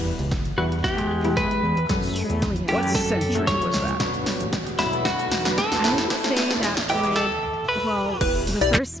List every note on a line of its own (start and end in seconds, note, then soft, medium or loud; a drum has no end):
0.00 0.13 E2 medium
0.00 0.25 G3 medium
0.00 0.25 B3 medium
0.00 0.25 E4 medium
0.00 0.25 B4 loud
0.00 impact medium
0.00 riser medium
0.19 0.52 C#2 medium
0.19 closed hi-hat medium
0.31 kick loud
0.31 snare medium
0.31 closed hi-hat medium
0.45 closed hi-hat medium
0.58 1.47 E2 medium
0.58 0.96 G3 medium
0.58 0.96 B3 medium
0.58 0.97 E4 medium
0.58 0.65 F#4 medium
0.58 0.97 B4 medium
0.72 closed hi-hat soft
0.84 1.33 G4 medium
0.84 kick loud
0.84 snare medium
0.84 closed hi-hat medium
0.98 closed hi-hat medium
1.24 1.62 G3 medium
1.24 1.62 B3 medium
1.24 1.62 E4 medium
1.24 1.62 G4 medium
1.24 closed hi-hat soft
1.37 1.86 B4 loud
1.37 kick loud
1.37 snare medium
1.37 closed hi-hat medium
1.51 closed hi-hat medium
1.63 1.85 E2 medium
1.77 closed hi-hat soft
1.89 2.23 F#2 loud
1.89 2.35 F#3 medium
1.89 2.35 A3 medium
1.89 2.35 C#4 medium
1.89 2.36 A4 medium
1.89 kick loud
1.89 snare medium
1.89 closed hi-hat medium
1.89 shaker medium
2.04 closed hi-hat medium
2.04 shaker medium
2.16 open hi-hat medium
2.16 shaker medium
2.30 2.62 E2 medium
2.30 closed hi-hat medium
2.30 shaker medium
2.42 kick loud
2.42 snare medium
2.42 closed hi-hat medium
2.42 shaker medium
2.56 closed hi-hat medium
2.56 shaker medium
2.68 3.57 F#2 medium
2.68 3.07 F#3 medium
2.68 3.07 A3 medium
2.68 3.07 C#4 medium
2.68 2.95 G4 medium
2.68 3.07 A4 medium
2.68 open hi-hat medium
2.68 shaker medium
2.83 closed hi-hat soft
2.83 shaker medium
2.95 3.49 A4 medium
2.95 kick loud
2.95 snare medium
2.95 closed hi-hat medium
2.95 shaker medium
3.09 closed hi-hat medium
3.09 shaker medium
3.21 open hi-hat medium
3.21 shaker soft
3.35 3.72 F#3 medium
3.35 3.72 A3 medium
3.35 3.72 C#4 medium
3.35 3.72 A4 medium
3.35 closed hi-hat medium
3.35 shaker medium
3.47 3.96 C#5 loud
3.47 kick loud
3.47 snare medium
3.47 closed hi-hat medium
3.47 shaker medium
3.62 closed hi-hat medium
3.62 shaker medium
3.74 3.96 C#2 medium
3.74 snare medium
3.74 open hi-hat medium
3.74 shaker medium
3.88 closed hi-hat soft
3.88 shaker medium
4.00 4.34 B1 loud
4.00 5.82 D3 medium
4.00 4.46 F#3 medium
4.00 5.82 B3 medium
4.00 4.46 B3 medium
4.00 4.46 D4 medium
4.00 5.82 F#4 medium
4.00 4.46 B4 medium
4.00 kick loud
4.00 snare medium
4.00 closed hi-hat medium
4.00 shaker medium
4.14 closed hi-hat medium
4.14 shaker medium
4.26 snare medium
4.26 open hi-hat medium
4.26 shaker medium
4.40 4.73 A1 medium
4.40 closed hi-hat medium
4.40 shaker medium
4.53 kick loud
4.53 snare medium
4.53 closed hi-hat medium
4.53 shaker medium
4.67 closed hi-hat medium
4.67 shaker medium
4.79 5.68 B1 medium
4.79 5.17 F#3 medium
4.79 5.17 B3 medium
4.79 5.18 D4 medium
4.79 5.06 E4 medium
4.79 5.18 B4 medium
4.79 snare loud
4.79 open hi-hat medium
4.79 shaker medium
4.93 closed hi-hat soft
4.93 shaker medium
5.05 5.59 F#4 medium
5.05 kick loud
5.05 snare loud
5.05 closed hi-hat medium
5.05 shaker medium
5.19 closed hi-hat medium
5.19 shaker medium
5.31 snare loud
5.31 open hi-hat medium
5.31 shaker soft
5.45 5.83 F#3 medium
5.45 5.83 B3 medium
5.45 5.83 D4 medium
5.45 5.83 B4 medium
5.45 snare loud
5.45 closed hi-hat medium
5.45 shaker medium
5.58 6.07 A4 loud
5.58 kick loud
5.58 snare loud
5.58 closed hi-hat medium
5.58 shaker medium
5.72 snare loud
5.72 closed hi-hat medium
5.72 shaker medium
5.84 6.06 A1 loud
5.84 7.14 B2 medium
5.84 6.69 A3 medium
5.84 7.14 A3 medium
5.84 6.69 B3 medium
5.84 7.14 E4 medium
5.84 6.69 E4 medium
5.84 6.69 B4 medium
5.84 snare loud
5.84 open hi-hat medium
5.84 shaker medium
5.98 snare loud
5.98 closed hi-hat soft
5.98 shaker medium
6.10 6.44 A1 loud
6.10 kick loud
6.10 snare loud
6.10 closed hi-hat medium
6.10 shaker medium
6.24 snare loud
6.24 closed hi-hat medium
6.24 shaker medium
6.37 snare loud
6.37 open hi-hat medium
6.37 shaker medium
6.51 6.83 F#1 medium
6.51 snare loud
6.51 closed hi-hat medium
6.51 shaker medium
6.63 snare loud
6.63 closed hi-hat medium
6.63 shaker medium
6.77 snare loud
6.77 closed hi-hat medium
6.77 shaker medium
6.89 7.12 A1 loud
6.89 7.16 A3 medium
6.89 7.16 B3 medium
6.89 7.16 E4 medium
6.89 7.16 G4 medium
6.89 7.16 B4 medium
6.89 open hi-hat medium
6.89 shaker medium
7.04 closed hi-hat soft
7.04 shaker medium
7.16 7.65 A4 loud
7.16 kick loud
7.16 snare loud
7.69 8.17 B4 loud
8.21 8.55 E1 loud
8.21 8.80 E3 medium
8.21 8.44 B3 medium
8.21 8.80 B3 medium
8.21 8.44 E4 medium
8.21 8.80 G4 medium
8.21 8.44 G4 medium
8.21 8.32 B4 loud
8.21 kick loud
8.21 crash loud
8.21 shaker medium
8.35 closed hi-hat medium
8.35 shaker medium
8.47 open hi-hat medium
8.47 shaker medium
8.61 8.80 B1 medium
8.61 8.80 B3 medium
8.61 8.80 E4 medium
8.61 8.80 G4 medium
8.61 8.80 D5 medium
8.61 closed hi-hat medium
8.61 shaker medium
8.74 kick loud
8.74 snare medium
8.74 clap loud
8.74 shaker medium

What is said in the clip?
Um, Australia. What century was Hmm. that? I would say that would, well, the first